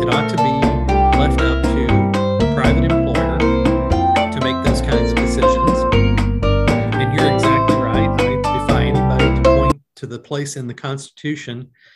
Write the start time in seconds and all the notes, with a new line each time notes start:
Already playing: A#1 A3 C4 F4 C5
0.11 A3 A4 A#4 A5, muted nylon-string guitar stroke, high bongo, high timbale, claves, maracas
0.37 A#3 A4 D5 A5, maracas
0.62 C2 D3 A3 D4 F4, high bongo, low bongo, high timbale, low timbale, maracas
0.87 G3 A3 D4 F4 G4 G5, maracas
1.12 C3 E3 A#3 C4 E4, high bongo, high timbale, claves, maracas
1.37 A#3 C4 E4 A#4 E5 E6, high bongo, high timbale
1.62 C3 E3 A#3 C4 E4 A#4 A#5, high bongo, low timbale, maracas
1.88 G2 G3 A#3 C4 E4 G4 G5, high timbale, claves, maracas
2.13 C5, muted nylon-string guitar stroke, high bongo, high timbale, maracas
2.39 D2 A#3 A#4 E5 A#5, high bongo
2.64 C2 C3 E3 A#3 C4 E4, high bongo, low bongo, high timbale, low timbale, claves, maracas
2.89 A#3 C4 E4 E5 E6, high bongo, high timbale, maracas
3.14 C3 E3 A#3 C4 E4 E5, high bongo, high timbale, maracas
3.40 A#3 C4 E4 A#4 C5 A#5, high timbale, claves
3.64 C3 E3 A#3 C4 E4, high bongo, high timbale, low timbale, maracas
3.90 F2 F3 A#3 C4 E4 F4 F5 G5, maracas
4.15 A3 A4 D5 A5, muted nylon-string guitar stroke, high bongo, high timbale, claves, maracas
4.41 C4 C5 E5 C6
4.65 A#1 D3 A3 C4 F4, high bongo, low bongo, high timbale, low timbale, maracas
4.91 A3 A#3 C4 F4 A#4 D5 A#5, maracas
5.16 D3 A#3 C4 F4, high bongo, high timbale, claves, maracas
5.41 A#3 C4 F4 C5 F5 F6, high bongo, high timbale
5.66 D3 A#3 C4 F4 C5 C6, high bongo, low timbale, maracas
5.91 G1 A#3 C4 F4 A#4 A#5, high timbale, claves, maracas
6.17 muted nylon-string guitar stroke, high bongo, high timbale, maracas
6.42 G1 D4 A#4 D5 D6, high bongo
6.67 A1 D3 G3 A#3 D4 G4, high bongo, low bongo, high timbale, low timbale, claves, maracas
6.92 A#3 D4 G4 G5 G6, high bongo, high timbale, maracas
7.18 E3 G3 C4 E4 G4 D5 G5, high bongo, high timbale, maracas
7.43 G3 C4 E4 C5 E5 E6, high timbale, claves, maracas
7.68 E3 G3 C4 E4, high bongo, high timbale, low timbale, maracas
7.93 G1 G3 C4 E4 G4 G5, maracas
8.18 B3 B4 B5, muted nylon-string guitar stroke, high bongo, high timbale, claves, maracas
8.44 D4 A4 D5 D6, maracas
8.69 C2 B2 D3 G3 B3 G4, high bongo, low bongo, high timbale, low timbale, maracas
8.94 G3 B3 G4 G5, maracas
9.19 C3 E3 A#3 C4 E4 A#4, high bongo, high timbale, claves, maracas
9.44 A#3 C4 E4 C5 E5 E6, high bongo, high timbale